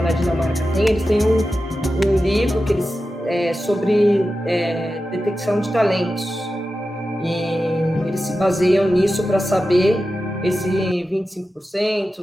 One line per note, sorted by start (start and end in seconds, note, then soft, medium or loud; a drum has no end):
0.00 1.13 D#2 loud
0.00 0.18 C#3 medium
0.00 2.77 C#3 medium
0.00 0.19 C4 medium
0.00 2.77 C4 medium
0.00 2.77 D#4 medium
0.00 0.20 F4 medium
0.00 2.77 F4 medium
0.00 0.21 G4 medium
0.00 2.77 G4 medium
0.00 0.22 D#5 medium
0.00 2.82 C6 medium
0.09 low conga medium
0.09 shaker soft
0.20 1.79 C#3 medium
0.20 1.80 C4 medium
0.20 1.81 F4 medium
0.20 kick loud
0.20 high bongo medium
0.20 shaker soft
0.25 1.82 G4 medium
0.25 1.83 D#5 medium
0.42 low conga medium
0.42 shaker soft
0.56 shaker medium
0.74 high bongo medium
0.74 shaker soft
0.87 finger snap medium
0.87 kick loud
0.87 shaker soft
1.07 high bongo medium
1.07 shaker soft
1.19 1.43 D#2 loud
1.19 high conga medium
1.19 shaker medium
1.39 shaker soft
1.52 kick loud
1.52 high bongo soft
1.52 shaker soft
1.70 high conga medium
1.70 shaker soft
1.82 2.74 C#2 loud
1.82 2.44 C#3 loud
1.82 2.45 C4 medium
1.82 2.45 F4 loud
1.82 2.46 G4 medium
1.82 2.46 F5 loud
1.82 high bongo medium
1.82 shaker medium
2.02 finger snap medium
2.02 high conga medium
2.02 shaker soft
2.16 kick loud
2.16 shaker soft
2.35 high bongo medium
2.35 shaker soft
2.47 2.77 C#3 medium
2.47 2.77 C4 medium
2.47 2.78 F4 medium
2.47 2.78 G4 medium
2.47 2.78 D#5 loud
2.47 shaker medium
2.67 high bongo medium
2.67 low conga medium
2.67 shaker soft
2.77 7.93 A#2 medium
2.77 7.92 A#3 medium
2.77 7.93 D4 medium
2.77 7.93 A4 medium
2.77 10.92 C5 medium
2.81 7.94 C5 medium
2.81 7.95 D5 medium
2.81 10.92 G5 medium
7.94 10.92 C#2 medium
7.94 10.92 G#2 medium
7.94 10.92 C#3 medium
7.94 10.92 F3 medium
7.94 10.92 G#3 medium
7.94 10.92 D#4 medium
7.94 10.92 F4 medium
7.94 10.92 G4 medium
8.00 10.92 C5 medium
8.00 10.92 D#5 medium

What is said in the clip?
na Dinamarca tem. Eles têm um, um livro que eles é, sobre é, detecção de talentos. E eles se baseiam nisso para saber esse 25%,